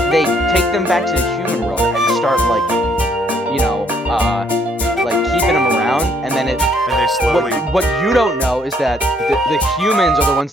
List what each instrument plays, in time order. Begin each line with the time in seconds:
Already playing: nylon-string guitar F2 A#3 D4 F4, quena F4 F5, charango A#4 D5 F5
0.09 quena G4 G5
0.24 nylon-string guitar A#3 D4 F4, quena F4 F5, charango A#4 D5 F5, bombo rim, shaker
0.39 charango D5 F5, bombo low
0.53 nylon-string guitar F2, charango A4 C5 F5, bombo low, shaker
0.84 nylon-string guitar A3 C4 F4, charango A4 C5 F5, bombo rim, shaker
0.88 quena F4 F5
0.93 quena F4 D5
0.99 quena F4, charango C5 F5
1.03 quena F5
1.15 nylon-string guitar C3, charango A4 C5 F5, bombo low, shaker
1.45 nylon-string guitar A3 C4 F4, charango A4 C5 F5, bombo rim, shaker
1.62 charango C5 F5, bombo low
1.77 nylon-string guitar A#2, quena A#4 A#5, charango A#4 D5 F5, bombo low, shaker
1.93 quena D5 D6
2.07 nylon-string guitar A#3 D4 F4, charango A#4 D5 F5, quena C5 C6, bombo rim, shaker
2.15 quena A#4 A#5
2.22 quena C5 C6, charango D5 F5
2.37 nylon-string guitar F2, charango A#4 D5 F5, bombo low, shaker
2.68 nylon-string guitar A#3 D4 F4, charango A#4 D5 F5, quena A#4 A#5, bombo rim, shaker
2.83 charango D5 F5, bombo low
2.98 nylon-string guitar G2, charango G4 A#4 D5 G5 A#5, bombo low, shaker
3.28 nylon-string guitar A#3 D4 G4, charango A#4 D5 G5 A#5, bombo rim, shaker
3.46 charango A#4 D5 A#5
3.58 nylon-string guitar D3 A#4, charango A#4 D5 G5 A#5, bombo low, shaker
3.89 nylon-string guitar A#3 D4 G4, charango A#4 D5 G5 A#5, bombo rim, shaker
4.05 charango A#4 D5 A#5, bombo low
4.19 nylon-string guitar A#2, charango A#4 D5 F5, bombo low, shaker
4.49 nylon-string guitar A#3 D4 F4, charango A#4 D5 F5, shaker
4.66 charango D5 F5
4.79 nylon-string guitar F2, quena F4 F5, charango A#4 D5 F5, bombo low, shaker
4.97 quena G4 G5
5.10 nylon-string guitar A#3 D4 F4, quena F4 F5, charango A#4 D5 F5, bombo rim, shaker
5.25 charango D5 F5, bombo low
5.39 nylon-string guitar G2, quena G4 G5, charango G4 A#4 D5 G5 A#5, bombo low, shaker
5.70 nylon-string guitar A#3 D4 G4, charango A#4 D5 G5 A#5, bombo rim, shaker
5.87 charango A#4 D5 A#5
5.99 nylon-string guitar D3, charango A#4 D5 G5, bombo low, shaker
6.03 charango A#5
6.30 nylon-string guitar A#3 D4 G4, charango A#4 D5 G5 A#5, bombo rim, shaker
6.47 charango A#4 D5 A#5, bombo low
6.59 charango G4 A#4 D#5 G5 A#5, quena D#5 A#5, bombo low, shaker
6.73 quena D5 C6
6.89 quena C5 A#5, charango G5, bombo rim, bombo low
6.93 charango A#4 D#5 A#5
7.06 charango A#4 D#5 A#5
7.19 quena A#4 G5, charango A#4 G5, bombo low, shaker
7.24 charango D#5 A#5
7.34 quena G4 F5
7.48 quena F4 D#5, charango G5, bombo rim, shaker
7.53 charango A#4 D#5 A#5
7.66 charango A#4 D#5 A#5, bombo low
7.73 quena G4 F5
7.78 quena G4 D#5, charango G4 A#4 G5, shaker
7.83 charango D#5 A#5, bombo low
8.11 charango A#4 D#5 G5 A#5, bombo rim, bombo low
8.26 charango A#4 D#5 A#5
8.41 charango A#4 D#5 G5 A#5, bombo low, shaker
8.71 charango A#4 D#5 G5 A#5, bombo rim, shaker
8.86 charango A#4 D#5 A#5, bombo low
9.00 charango G4 A#4 D#5 G5 A#5, quena D#5 A#5, bombo low, shaker
9.17 quena A#4 G5
9.32 charango A#4 D#5 G5 A#5, quena C5 A#5, bombo rim, bombo low
9.47 charango A#4 D#5 A#5
9.61 charango A#4 D#5 G5 A#5, quena D#5 C6, bombo low, shaker
9.79 quena D#5 D6
9.90 charango A#4 D#5 G5 A#5, quena F5 D#6, bombo rim, shaker
10.05 charango A#4 D#5 A#5, bombo low
10.21 charango G4 A#4 D#5 G5 A#5, quena G5 D#6, bombo low, shaker